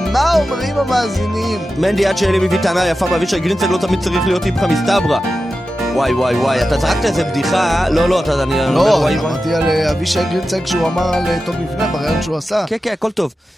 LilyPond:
<<
  \new Staff \with { instrumentName = "Mandolin" } { \time 4/4 \key f \major \tempo 4 = 220 e''8 g''4 e''8 g''4 e''8 d''8 | c''2~ c''8 g'4 a'8 | c''8 d''4 c''8 g''4 f''4 | d''8 c''4. a'8 c''4 d''8 |
f''8 g''4 f''8 a''4 g''4 | f''8 d''4. c''8 c''4 d''8 | f''8 a''8 g''4 f''4 g''4 | f''4 r8 d''8 c''8 c''4 d''8 |
e''8 g''4 e''8 e''4. g''8 | f''2~ f''8 c''4 d''8 | f''8 g''4 f''8 f''4. r8 | a''8 r2. r8 | }
  \new Staff \with { instrumentName = "Mandolin" } { \time 4/4 \key f \major r1 | r1 | r4 <c' f' c'' a''>8 r4. <c' f' c'' a''>8 r8 | r4 <c' f' c'' a''>8 r4. <c' f' c'' a''>8 r8 |
r4 <bes f' d'' bes''>8 r4. <bes f' d'' bes''>8 r8 | r4 <bes f' d'' bes''>8 r4. <bes f' d'' bes''>8 r8 | r4 <bes f' d'' bes''>8 r4. <bes f' d'' bes''>8 r8 | r4 <c' f' c'' a''>8 r4. <c' f' c'' a''>8 r8 |
r4 <c' e' c'' g''>8 r4. <c' e' c'' g''>8 r8 | r4 <c' f' c'' a''>8 r4. <c' f' c'' a''>8 r8 | r4 <c' f' c'' a''>8 r4. <c' f' c'' a''>8 r8 | <c' f' c'' a''>8 r2. r8 | }
  \new Staff \with { instrumentName = "Five-string banjo" } { \time 4/4 \key f \major g8 g'8 c'8 bes'8 c'8 bes'8 g'8 e'8 | c'8 f'8 f'8 c'8 f'8 f'8 f'8 c'8 | f8 f'8 c'8 f'8 c'8 f'8 f'8 f'8 | f'8 f'8 f'8 f'8 f'8 f'8 f'8 f'8 |
f'8 d'8 bes'8 f'8 bes'8 d'8 bes'8 f'8 | bes8 bes'8 f'8 bes8 d'8 f'8 d'8 bes8 | f8 d'8 f'8 bes8 d'8 bes'8 d'8 f'8 | f'8 f'8 f'8 f'8 f'8 f'8 f'8 f'8 |
g8 g'8 c'8 bes'8 c'8 bes'8 g'8 e'8 | f8 f'8 f'8 c'8 f'8 f'8 f'8 f'8 | c'8 f'8 f'8 f'8 f'8 c'8 f'8 f'8 | <a c' f' a'>8 r2. r8 | }
  \new Staff \with { instrumentName = "Steel-string acoustic guitar" } { \time 4/4 \key f \major << { r4 <e g c' e'>4 r4 <e g c' e'>4 | r4 <f a c' f'>4 r4 <f a c' f'>4 | r4 <f a c' f'>4 r4 <f a c' f'>8 <c' f'>8 | r4 <f a c' f'>8 <c' f'>8 r2 |
r4 <d bes d' f'>4 r4 <d bes d' f'>4 | r4 <d bes d' f'>8 <d' f'>8 r4 <d bes d' f'>4 | r4 <d bes d' f'>8 <d' f'>8 r4 <d bes d' f'>4 | r4 <f a c' f'>8 <c' f'>8 r4 <f a c' f'>8 <c' f'>8 |
r4 <e g c' e'>8 <c' e'>8 r2 | r4 <f a c' f'>4 r4 <f a c' f'>8 <c' f'>8 | r4 <f a c' f'>4 r4 <f a c' f'>4 | <f, c f a c' f'>8 r2. r8 | } \\ { c2 g,2 | f,2 c2 | f,2 c2 | f,2 g,4 a,4 |
bes,2 f,2 | bes,2 f,2 | bes,2 f,2 | f,2 c2 |
c2 a,4 g,4 | f,2 c2 | f,2 c2 | r1 | } >> }
  \new Staff \with { instrumentName = "Upright bass" } { \clef bass \time 4/4 \key f \major c,2 g,,2 | f,2 c,2 | f,2 c,2 | f,2 c,2 |
bes,,2 f,2 | bes,,2 f,2 | bes,,2 f,2 | f,,2 c,2 |
c,2 d,4 e,4 | f,2 c,2 | f,,2 c,2 | f,,8 r2. r8 | }
>>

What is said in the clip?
מה אומרים המאזינים? מנדי עד שאלי מביא טענה יפה מאבישי גרינצייג לא תמיד צריך להיות איפכא מסתברא. וואי וואי וואי, אתה זרקת איזה בדיחה, לא. לא, אתה, אני אומר לא, וואי וואי. אמרתי על אה, אבישי גרינצייג שהוא אמר על אה, תום לבנה בריאיון שהוא עשה. כן כן, הכל טוב.